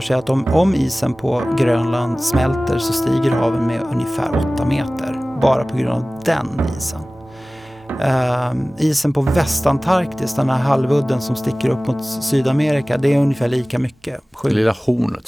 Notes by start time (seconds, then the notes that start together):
Already playing: A2
0.47 frame drum
1.39 E4, frame drum
1.98 F4
2.06 E4
2.16 D4
2.24 E4
2.32 F4, frame drum
2.81 E4
3.32 frame drum
3.78 E4
3.87 D4
3.94 E4
4.29 D4
4.33 frame drum
4.83 C4
5.38 A3, frame drum
6.59 frame drum
7.89 frame drum
9.27 A2 A3, frame drum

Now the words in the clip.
sig att om, om, isen på Grönland smälter så stiger haven med ungefär 8 meter bara på grund av den isen. Uh, isen på Västantarktis, den här halvudden som sticker upp mot Sydamerika, det är ungefär lika mycket. Sju. Det lilla hornet